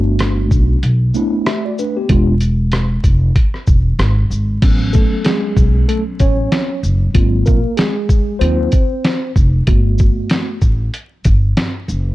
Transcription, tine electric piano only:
0.00 0.78 A3 medium
0.00 0.78 B3 medium
0.00 0.78 D4 medium
0.00 0.78 F#4 medium
1.14 2.04 A3 medium
1.14 1.47 B3 medium
1.14 1.47 D4 medium
1.14 1.47 E4 medium
1.46 1.64 G4 medium
1.46 1.64 E5 medium
1.65 1.78 F#4 soft
1.65 1.78 D5 medium
1.79 1.96 D4 medium
1.79 1.96 B4 medium
1.97 2.08 B3 soft
1.97 2.26 G4 medium
2.09 2.33 G#3 medium
2.09 2.33 B3 medium
2.09 2.33 D4 medium
2.09 2.34 F4 medium
4.62 7.11 F#3 medium
4.62 7.11 B3 medium
4.62 6.20 C#4 medium
4.93 5.24 A3 medium
4.93 5.26 A4 medium
5.25 5.85 G#3 medium
5.25 5.84 G#4 medium
5.89 6.03 A3 medium
5.89 6.03 A4 medium
6.20 6.80 C#4 medium
6.20 6.79 C#5 medium
7.14 7.58 F#3 medium
7.14 7.46 A#3 medium
7.14 7.58 C4 medium
7.14 7.59 F4 medium
7.46 7.76 A#3 medium
7.46 7.79 A#4 medium
7.77 8.38 G#3 medium
7.77 8.43 G#4 medium
8.39 8.69 F#3 soft
8.39 8.69 A#3 soft
8.39 9.32 C4 medium
8.39 8.69 F4 medium
8.39 9.31 C5 medium
9.67 10.58 A3 medium
9.67 10.58 B3 medium
9.67 10.58 F#4 medium

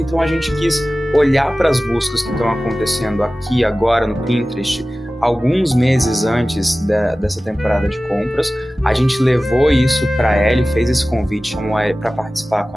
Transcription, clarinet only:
0.17 0.50 A#4 medium
0.48 1.39 A4 medium
1.44 2.05 G4 medium
2.04 3.86 F#4 medium
7.59 7.85 B4 medium
7.88 8.75 A4 medium
8.81 9.44 G4 medium
9.43 11.25 C5 medium

